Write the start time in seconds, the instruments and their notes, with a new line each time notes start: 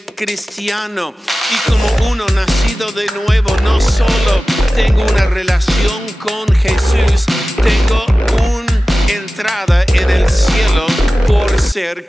0.08 kick
0.18 kick
0.28 kick, closed hi-hat
0.38 kick
0.48 kick
0.58 kick
0.68 kick, closed hi-hat
0.78 kick
1.28 snare
1.41 snare
1.55 snare
1.68 wobble bass A1, kick, crash
1.78 wobble bass A1
1.88 finger snap, closed hi-hat
1.98 wobble bass G1, finger snap, kick
2.28 finger snap, kick, closed hi-hat
2.48 wobble bass G1, snare
2.68 closed hi-hat
2.88 closed hi-hat
3.08 finger snap, closed hi-hat
3.28 kick
3.48 wobble bass C2, kick, closed hi-hat
3.58 finger snap
3.78 wobble bass G1
3.88 finger snap, kick, closed hi-hat
4.08 snare
4.28 closed hi-hat
4.48 snare, closed hi-hat
4.58 wobble bass E1
4.68 finger snap, closed hi-hat
4.88 wobble bass A1, kick
4.98 wobble bass A1
5.08 finger snap, closed hi-hat
5.18 wobble bass G1, finger snap, kick
5.48 finger snap, kick, closed hi-hat
5.68 wobble bass G1, snare
5.88 closed hi-hat
6.08 closed hi-hat
6.28 finger snap, closed hi-hat
6.48 kick
6.68 wobble bass C2, kick, closed hi-hat
6.78 finger snap
6.98 wobble bass C2
7.08 finger snap, kick, closed hi-hat
7.28 snare
7.48 closed hi-hat
7.58 wobble bass A1
7.68 snare, closed hi-hat
7.88 finger snap, closed hi-hat
8.08 wobble bass A1, kick
8.18 wobble bass A1
8.28 finger snap, closed hi-hat
8.38 wobble bass G1, finger snap, kick
8.68 finger snap, kick, closed hi-hat
8.88 wobble bass G1, snare
9.08 closed hi-hat
9.28 closed hi-hat
9.48 finger snap, closed hi-hat
9.68 kick
9.88 wobble bass C2, kick, closed hi-hat
9.98 finger snap
10.18 wobble bass G1
10.28 finger snap, kick, closed hi-hat
10.48 snare
10.68 closed hi-hat
10.88 snare, closed hi-hat
10.98 wobble bass E1
11.08 finger snap, closed hi-hat
11.28 wobble bass A1, kick
11.38 wobble bass A1
11.48 finger snap, closed hi-hat
11.58 wobble bass G1, finger snap, kick